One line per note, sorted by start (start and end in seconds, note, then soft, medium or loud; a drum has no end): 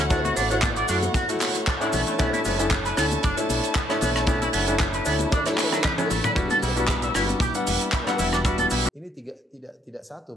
0.00 0.30 D2 medium
0.00 6.33 C#5 medium
0.00 1.89 F#5 medium
0.10 0.47 A3 loud
0.10 0.21 D4 medium
0.10 0.47 E4 medium
0.10 0.47 F#4 loud
0.10 0.47 C#5 medium
0.10 kick loud
0.10 closed hi-hat medium
0.10 tambourine medium
0.10 cabasa medium
0.24 0.31 F#4 loud
0.24 closed hi-hat medium
0.24 high bongo soft
0.24 high conga medium
0.24 cabasa soft
0.36 0.82 A1 loud
0.36 0.47 D4 medium
0.36 open hi-hat medium
0.36 tambourine loud
0.36 cabasa medium
0.50 0.85 A3 medium
0.50 0.57 D4 medium
0.50 0.86 E4 medium
0.50 0.86 F#4 medium
0.50 0.86 C#5 medium
0.50 closed hi-hat medium
0.50 tambourine soft
0.50 cabasa medium
0.62 0.67 D4 medium
0.62 kick loud
0.62 clap loud
0.62 closed hi-hat medium
0.62 tambourine medium
0.62 high bongo medium
0.62 high conga medium
0.62 cabasa medium
0.76 0.86 D5 medium
0.76 closed hi-hat medium
0.76 cabasa soft
0.88 1.07 F#2 medium
0.88 1.25 A3 medium
0.88 0.96 D4 loud
0.88 1.26 E4 medium
0.88 1.26 F#4 medium
0.88 open hi-hat medium
0.88 tambourine medium
0.88 cabasa medium
1.03 closed hi-hat medium
1.03 tambourine soft
1.03 high conga loud
1.03 cabasa soft
1.14 1.25 F#4 medium
1.14 kick loud
1.14 closed hi-hat medium
1.14 tambourine medium
1.14 high bongo soft
1.14 cabasa medium
1.28 1.77 A3 medium
1.28 1.78 E4 medium
1.28 1.78 F#4 loud
1.28 closed hi-hat medium
1.28 cabasa soft
1.41 clap medium
1.41 open hi-hat loud
1.41 tambourine medium
1.41 high conga medium
1.41 cabasa medium
1.55 closed hi-hat medium
1.55 tambourine soft
1.55 high bongo medium
1.55 cabasa soft
1.67 1.71 D4 medium
1.67 kick loud
1.67 clap loud
1.67 closed hi-hat medium
1.67 tambourine medium
1.67 cabasa medium
1.80 2.16 A3 medium
1.80 2.16 C#4 medium
1.80 2.16 D4 medium
1.80 1.87 D4 medium
1.80 2.16 E4 loud
1.80 closed hi-hat medium
1.80 tambourine soft
1.80 cabasa soft
1.92 2.03 B1 medium
1.92 2.00 B3 loud
1.92 8.89 E4 medium
1.92 6.32 A5 medium
1.92 open hi-hat medium
1.92 tambourine medium
1.92 high conga medium
1.92 low conga medium
1.92 cabasa medium
2.07 2.11 A3 medium
2.07 closed hi-hat medium
2.07 tambourine soft
2.07 high bongo soft
2.07 cabasa medium
2.19 2.29 B1 loud
2.19 2.56 A3 loud
2.19 2.30 B3 medium
2.19 2.56 C#4 medium
2.19 2.56 D4 medium
2.19 2.56 E4 loud
2.19 kick loud
2.19 closed hi-hat medium
2.19 tambourine medium
2.19 cabasa medium
2.33 2.39 E4 loud
2.33 closed hi-hat medium
2.33 high conga medium
2.33 cabasa soft
2.45 2.91 F#1 loud
2.45 2.56 B3 medium
2.45 open hi-hat medium
2.45 tambourine loud
2.45 high bongo medium
2.45 cabasa medium
2.59 2.94 A3 medium
2.59 2.65 B3 medium
2.59 2.94 C#4 medium
2.59 2.94 D4 medium
2.59 2.95 E4 medium
2.59 closed hi-hat medium
2.59 tambourine soft
2.59 cabasa medium
2.71 2.75 B3 medium
2.71 kick loud
2.71 clap loud
2.71 closed hi-hat medium
2.71 tambourine medium
2.71 high conga medium
2.71 cabasa medium
2.85 2.94 B4 medium
2.85 closed hi-hat medium
2.85 cabasa soft
2.96 3.15 D2 medium
2.96 3.34 A3 medium
2.96 3.04 B3 loud
2.96 3.34 C#4 medium
2.96 3.34 D4 medium
2.96 3.34 E4 medium
2.96 cross-stick medium
2.96 open hi-hat medium
2.96 tambourine medium
2.96 high bongo medium
2.96 cabasa medium
3.11 closed hi-hat medium
3.11 tambourine soft
3.11 high conga medium
3.11 cabasa soft
3.23 3.33 F#1 medium
3.23 3.34 D4 medium
3.23 kick loud
3.23 closed hi-hat medium
3.23 tambourine soft
3.23 cabasa medium
3.37 3.86 A3 medium
3.37 3.86 D4 medium
3.37 3.86 E4 loud
3.37 3.86 C#5 medium
3.37 closed hi-hat medium
3.37 high bongo medium
3.37 cabasa soft
3.49 3.59 B1 medium
3.49 open hi-hat loud
3.49 tambourine medium
3.49 high conga medium
3.49 cabasa medium
3.63 closed hi-hat medium
3.63 tambourine soft
3.63 cabasa soft
3.75 3.80 B3 medium
3.75 kick loud
3.75 clap loud
3.75 closed hi-hat medium
3.75 tambourine medium
3.75 cabasa medium
3.89 4.24 A3 medium
3.89 3.96 B3 medium
3.89 4.25 D4 medium
3.89 4.25 E4 loud
3.89 4.25 C#5 medium
3.89 cross-stick medium
3.89 closed hi-hat medium
3.89 tambourine soft
3.89 high bongo medium
3.89 cabasa soft
4.01 4.47 B1 medium
4.01 4.09 B3 loud
4.01 open hi-hat medium
4.01 tambourine medium
4.01 high conga loud
4.01 low conga medium
4.01 cabasa medium
4.16 4.19 A3 medium
4.16 cross-stick medium
4.16 closed hi-hat medium
4.16 tambourine soft
4.16 cabasa medium
4.27 4.64 A3 loud
4.27 4.38 B3 medium
4.27 4.64 C#4 medium
4.27 4.64 D4 medium
4.27 4.64 E4 loud
4.27 kick loud
4.27 closed hi-hat medium
4.27 tambourine medium
4.27 high bongo medium
4.27 cabasa medium
4.42 4.48 E4 loud
4.42 closed hi-hat medium
4.42 tambourine soft
4.42 high conga medium
4.42 cabasa soft
4.53 4.99 F#1 loud
4.53 4.64 B3 medium
4.53 open hi-hat loud
4.53 tambourine medium
4.53 cabasa medium
4.67 5.03 A3 medium
4.67 4.74 B3 medium
4.67 5.03 C#4 medium
4.67 5.03 D4 medium
4.67 5.03 E4 medium
4.67 closed hi-hat medium
4.67 tambourine soft
4.67 cabasa medium
4.79 4.84 B3 medium
4.79 kick loud
4.79 clap loud
4.79 closed hi-hat medium
4.79 tambourine medium
4.79 high bongo medium
4.79 high conga medium
4.79 cabasa medium
4.94 5.03 B4 medium
4.94 closed hi-hat medium
4.94 cabasa soft
5.05 5.24 D2 medium
5.05 5.42 A3 medium
5.05 5.13 B3 loud
5.05 5.42 C#4 medium
5.05 5.43 D4 medium
5.05 5.43 E4 medium
5.05 open hi-hat medium
5.05 tambourine loud
5.05 cabasa medium
5.19 closed hi-hat medium
5.19 tambourine soft
5.19 high bongo medium
5.19 high conga medium
5.19 cabasa medium
5.32 5.43 D4 medium
5.32 kick loud
5.32 closed hi-hat medium
5.32 tambourine medium
5.32 cabasa medium
5.45 5.94 A3 medium
5.45 5.95 D4 medium
5.45 5.95 E4 medium
5.45 5.95 C#5 medium
5.45 cross-stick medium
5.45 closed hi-hat medium
5.45 tambourine soft
5.45 cabasa soft
5.57 clap medium
5.57 open hi-hat loud
5.57 tambourine loud
5.57 high conga medium
5.57 cabasa medium
5.71 5.78 F#3 loud
5.71 cross-stick medium
5.71 closed hi-hat medium
5.71 tambourine soft
5.71 high bongo medium
5.71 cabasa soft
5.84 5.92 B4 loud
5.84 kick loud
5.84 clap loud
5.84 closed hi-hat medium
5.84 high tom medium
5.84 tambourine medium
5.84 cabasa medium
5.98 6.06 A3 medium
5.98 6.08 B3 medium
5.98 6.06 C#4 medium
5.98 6.06 D4 medium
5.98 6.07 E4 loud
5.98 closed hi-hat medium
5.98 high tom medium
5.98 tambourine soft
5.98 cabasa soft
6.10 6.20 A1 medium
6.10 6.21 A3 loud
6.10 open hi-hat loud
6.10 tambourine medium
6.10 high bongo medium
6.10 high conga medium
6.10 low conga medium
6.10 cabasa medium
6.24 6.31 B4 loud
6.24 closed hi-hat medium
6.24 mid tom medium
6.24 tambourine soft
6.24 cabasa medium
6.35 6.46 E1 medium
6.35 6.73 G3 loud
6.35 6.73 B3 medium
6.35 6.73 D4 medium
6.35 6.47 E4 medium
6.35 6.73 F#4 loud
6.35 kick loud
6.35 closed hi-hat medium
6.35 tambourine medium
6.35 cabasa medium
6.50 6.57 A4 loud
6.50 closed hi-hat medium
6.50 high conga medium
6.50 cabasa soft
6.62 7.08 B1 loud
6.62 6.73 E4 medium
6.62 open hi-hat loud
6.62 tambourine medium
6.62 cabasa medium
6.76 7.11 G3 medium
6.76 7.12 B3 medium
6.76 7.12 D4 medium
6.76 6.83 E4 medium
6.76 7.12 F#4 medium
6.76 closed hi-hat medium
6.76 tambourine soft
6.76 high bongo soft
6.76 cabasa soft
6.88 6.93 E4 medium
6.88 kick loud
6.88 clap loud
6.88 closed hi-hat medium
6.88 tambourine medium
6.88 high conga medium
6.88 cabasa medium
7.02 7.12 E5 medium
7.02 closed hi-hat medium
7.02 cabasa soft
7.14 7.33 G1 medium
7.14 7.51 G3 medium
7.14 7.51 B3 medium
7.14 7.52 D4 medium
7.14 7.22 E4 loud
7.14 7.52 F#4 medium
7.14 cross-stick medium
7.14 open hi-hat medium
7.14 tambourine loud
7.14 high bongo medium
7.14 cabasa medium
7.29 closed hi-hat medium
7.29 tambourine soft
7.29 high conga loud
7.29 cabasa soft
7.40 7.50 B1 medium
7.40 7.52 G4 medium
7.40 kick loud
7.40 closed hi-hat medium
7.40 tambourine medium
7.40 cabasa medium
7.54 8.03 G3 medium
7.54 8.04 B3 medium
7.54 8.04 D4 medium
7.54 8.04 F#5 medium
7.54 closed hi-hat medium
7.54 cabasa soft
7.67 7.76 E1 medium
7.67 open hi-hat loud
7.67 tambourine medium
7.67 high bongo medium
7.67 high conga medium
7.67 cabasa medium
7.81 closed hi-hat medium
7.81 tambourine soft
7.81 cabasa medium
7.92 7.97 E4 medium
7.92 kick loud
7.92 clap loud
7.92 closed hi-hat medium
7.92 tambourine medium
7.92 cabasa medium
8.06 8.42 G3 medium
8.06 8.42 B3 medium
8.06 8.42 D4 medium
8.06 8.13 E4 medium
8.06 8.42 F#5 loud
8.06 cross-stick medium
8.06 closed hi-hat medium
8.06 tambourine soft
8.06 high bongo medium
8.06 cabasa soft
8.18 8.65 E1 loud
8.18 8.26 E4 loud
8.18 open hi-hat medium
8.18 tambourine loud
8.18 high conga medium
8.18 low conga medium
8.18 cabasa medium
8.32 8.37 D4 medium
8.32 cross-stick medium
8.32 closed hi-hat medium
8.32 tambourine soft
8.32 cabasa soft
8.45 8.82 G3 medium
8.45 8.82 B3 medium
8.45 8.82 D4 medium
8.45 8.56 E4 medium
8.45 8.82 F#4 loud
8.45 kick loud
8.45 closed hi-hat medium
8.45 tambourine medium
8.45 cabasa medium
8.58 8.65 A4 loud
8.58 closed hi-hat medium
8.58 high bongo soft
8.58 high conga loud
8.58 cabasa soft
8.70 8.89 B1 loud
8.70 8.82 E4 medium
8.70 open hi-hat loud
8.70 tambourine medium
8.70 cabasa medium
8.85 8.89 G3 medium
8.85 8.89 B3 medium
8.85 8.89 D4 medium
8.85 8.89 E4 medium
8.85 closed hi-hat medium
8.85 tambourine soft